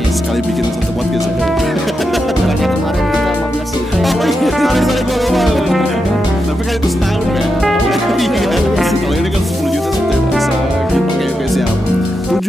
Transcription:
0.04 upright bass D2, nylon-string guitar D3 F3 C4 E4, kick, cross-stick, closed hi-hat
0.24 closed hi-hat
0.43 nylon-string guitar F3 C4 E4, closed hi-hat
0.62 kick, cross-stick, closed hi-hat
0.81 upright bass A1, nylon-string guitar A2, kick, closed hi-hat
1.01 upright bass A1, nylon-string guitar F3 C4 E4, closed hi-hat
1.20 cross-stick, closed hi-hat
1.39 upright bass D2, trombone E4, kick, closed hi-hat
1.58 upright bass D#2, nylon-string guitar D#3 A#3 C#4 F#4, kick, closed hi-hat
1.64 trombone D#4
1.75 trombone C#4, cross-stick, closed hi-hat
1.88 trombone D#4
1.98 nylon-string guitar A#3 C#4 F#4, closed hi-hat
2.02 trombone F4
2.17 trombone C4, kick, closed hi-hat
2.36 upright bass G#1, nylon-string guitar G#2 F#3 A#3 C4, trombone A#3, kick, cross-stick, closed hi-hat
2.55 upright bass D#2, nylon-string guitar F#3 A#3 C4, trombone C4, closed hi-hat
2.76 closed hi-hat
2.80 trombone D4
2.94 upright bass G#1, nylon-string guitar D4 A4 C5, trombone D4, kick, closed hi-hat
3.13 upright bass A#1, nylon-string guitar A#3, kick, cross-stick, closed hi-hat
3.34 closed hi-hat
3.53 closed hi-hat
3.73 nylon-string guitar D4 A4 C5, kick, cross-stick, closed hi-hat
3.92 upright bass F2, nylon-string guitar F3, kick, closed hi-hat
3.97 trombone A3
4.10 upright bass F2, nylon-string guitar D4 A4 C5, closed hi-hat
4.15 trombone A#3
4.31 cross-stick, closed hi-hat
4.35 trombone C4
4.50 upright bass A#1, trombone D4, kick, closed hi-hat
4.70 upright bass G#1, nylon-string guitar G#2 F#3 C4 F4, trombone D#4, kick, closed hi-hat
4.89 trombone F#3, cross-stick, closed hi-hat
5.08 closed hi-hat
5.13 trombone A#3
5.27 nylon-string guitar F#3 C4 F4, trombone D#4, kick, closed hi-hat
5.46 upright bass D#2, nylon-string guitar D#3, kick, cross-stick, closed hi-hat
5.53 trombone D4
5.66 upright bass D#2, nylon-string guitar F#3 C4 F4, closed hi-hat
5.70 trombone C4
5.85 closed hi-hat
5.90 trombone A#3
6.05 upright bass G#2, trombone G#3, kick, closed hi-hat
6.24 upright bass C#2, nylon-string guitar C#3 F3 C4 D#4, trombone G3, kick, cross-stick, closed hi-hat
6.44 closed hi-hat
6.63 closed hi-hat
6.82 nylon-string guitar F3 C4 D#4, kick, cross-stick, closed hi-hat
7.02 upright bass G#1, nylon-string guitar G#2, kick, closed hi-hat
7.06 trombone G#3
7.21 upright bass G#1, nylon-string guitar F3 C4 D#4, trombone C4, closed hi-hat
7.41 trombone D#4, cross-stick, closed hi-hat
7.60 upright bass F2, trombone G#4, kick, closed hi-hat
7.79 upright bass A#1, nylon-string guitar A#2 G#3 C#4 F4, trombone G4, kick, closed hi-hat
7.98 trombone F4, cross-stick, closed hi-hat
8.18 trombone C#4, closed hi-hat
8.37 nylon-string guitar G3 C#4 F4, trombone B3, kick, closed hi-hat
8.57 upright bass D#2, nylon-string guitar D#3, kick, cross-stick, closed hi-hat
8.61 trombone C4
8.75 upright bass A#1, trombone F3, nylon-string guitar G3 C#4 F4, closed hi-hat
8.95 closed hi-hat
9.15 upright bass D#2, kick, closed hi-hat
9.34 upright bass F2, nylon-string guitar F3 A3 E4 G4, trombone A3, kick, cross-stick, closed hi-hat
9.50 trombone C4
9.54 closed hi-hat
9.62 trombone E4
9.73 trombone G4, closed hi-hat
9.93 nylon-string guitar A3 E4 G4, kick, cross-stick, closed hi-hat
9.97 trombone F4
10.11 upright bass C2, nylon-string guitar C3, kick, closed hi-hat
10.16 trombone E4
10.31 upright bass C2, nylon-string guitar A3 E4 G4, trombone D4, closed hi-hat
10.51 trombone C4, cross-stick, closed hi-hat
10.70 upright bass F2, trombone A3, kick, closed hi-hat
10.89 upright bass D#2, nylon-string guitar D#3 F#3 C#4 F4, trombone A#3, kick, closed hi-hat
11.09 cross-stick, closed hi-hat
11.28 closed hi-hat
11.46 nylon-string guitar F#3 A#3 C4, kick, closed hi-hat
11.66 upright bass G#1, nylon-string guitar G#2, kick, cross-stick, closed hi-hat
11.85 upright bass D#2, nylon-string guitar F#3 A#3 C4, closed hi-hat
12.05 closed hi-hat
12.24 upright bass A#1, trombone C4, kick, closed hi-hat

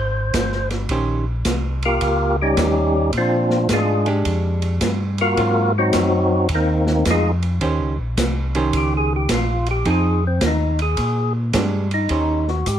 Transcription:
Already playing: tonewheel organ G#1 C5
0.33 tonewheel organ G1, kick, snare, hi-hat pedal, ride
0.52 snare
0.70 snare, ride
0.89 tonewheel organ A#1, hollow-body jazz guitar D#3 C#4 G4 C5, kick, ride
1.45 tonewheel organ C2, kick, snare, hi-hat pedal, ride
1.82 tonewheel organ A#3 F4 G4 A#4, ride
2.01 tonewheel organ C#2, kick, ride
2.42 tonewheel organ G3 C#4 D#4 G4
2.57 tonewheel organ D#2, kick, snare, hi-hat pedal, ride
3.13 tonewheel organ A#2, kick, ride
3.17 tonewheel organ F3 C4 D4 F4
3.50 snare
3.69 tonewheel organ G#2 G#4, kick, snare, hi-hat pedal, ride
3.73 tonewheel organ G#3 D4 F4
4.06 hollow-body jazz guitar G#3 D4 G4, ride
4.25 tonewheel organ F2, kick, ride
4.62 ride
4.81 tonewheel organ G2, kick, snare, hi-hat pedal, ride
5.18 tonewheel organ A#3 F4 F#4 A#4, ride
5.37 tonewheel organ G#2, hollow-body jazz guitar F#3 C4 F4, kick, ride
5.78 tonewheel organ F#3 C4 D#4 F#4
5.93 tonewheel organ F#2, kick, snare, hi-hat pedal, ride
6.49 tonewheel organ D#2, kick, ride
6.55 tonewheel organ D#3 A#3 C4 D#4
6.87 snare
7.05 tonewheel organ F2, kick, snare, hi-hat pedal, ride
7.10 tonewheel organ G#3 D#4 F4 G#4
7.43 ride
7.61 tonewheel organ D#2, hollow-body jazz guitar D#3 C#4 G4 C5, kick, ride
7.79 tonewheel organ C#2
7.99 tonewheel organ A#1
8.17 tonewheel organ C2, kick, snare, hi-hat pedal, ride
8.55 hollow-body jazz guitar D#3 C#4 G4 C5, ride
8.73 tonewheel organ C#2, kick, ride
8.77 tonewheel organ G4
8.97 tonewheel organ G#4
9.16 tonewheel organ G4
9.29 tonewheel organ A#1, kick, snare, hi-hat pedal, ride
9.34 tonewheel organ F4
9.66 ride
9.71 tonewheel organ G4
9.85 tonewheel organ F2, hollow-body jazz guitar F3 C4 D#4 G#4, kick, ride
9.90 tonewheel organ G#4
10.27 tonewheel organ C4
10.41 tonewheel organ D#2, kick, snare, hi-hat pedal, ride
10.46 tonewheel organ D#4
10.79 tonewheel organ G#4, ride
10.97 tonewheel organ A#2, kick, ride
11.53 tonewheel organ G2, hollow-body jazz guitar G#3 D4 G4, kick, snare, hi-hat pedal, ride
11.91 tonewheel organ D#4, ride
12.09 tonewheel organ D#2, hollow-body jazz guitar D#3 C#4 G4 C5, kick, ride
12.48 tonewheel organ F#4, snare
12.66 tonewheel organ G#2 G4, kick, hi-hat pedal, ride

